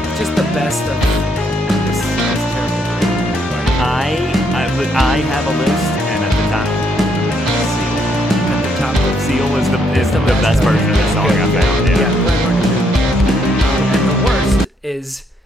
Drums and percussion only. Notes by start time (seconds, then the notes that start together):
0.04 crash
0.20 crash
0.37 snare, crash
0.53 crash
0.70 crash
0.86 crash
1.02 kick, crash
1.20 crash
1.36 crash
1.52 crash
1.69 snare, crash
1.86 crash
2.03 crash
2.19 crash
2.35 crash
2.52 crash
2.68 crash
2.85 crash
3.01 snare, crash
3.18 crash
3.35 crash
3.51 crash
3.67 kick, crash
3.84 crash
4.01 crash
4.17 crash
4.34 snare, crash
4.51 crash
4.68 crash
4.84 crash
5.00 kick, crash
5.17 crash
5.33 crash
5.50 crash
5.66 snare, crash
5.84 crash
6.00 crash
6.17 crash
6.32 kick, crash
6.49 crash
6.65 crash
6.82 crash
6.99 snare, crash
7.15 crash
7.31 crash
7.48 crash
7.64 crash
7.80 crash
7.97 crash
8.14 crash
8.30 snare, crash
8.47 crash
8.64 crash
8.81 crash
8.96 kick, crash
9.13 crash
9.29 crash
9.46 crash
9.63 snare
9.95 mid tom
10.13 floor tom
10.29 kick, crash
10.45 crash
10.54 kick
10.62 snare, crash
10.79 crash
10.95 kick, crash
11.12 crash
11.29 snare, crash
11.46 crash
11.62 kick, crash
11.79 crash
11.87 kick
11.95 snare, crash
12.13 crash
12.29 kick, crash
12.46 crash
12.63 snare, crash
12.80 crash
12.95 kick, crash
13.12 crash
13.20 kick
13.28 snare, crash
13.45 crash
13.61 kick, crash
13.78 crash
13.94 snare, crash
14.11 crash
14.27 kick, crash
14.43 crash
14.52 kick
14.60 snare, crash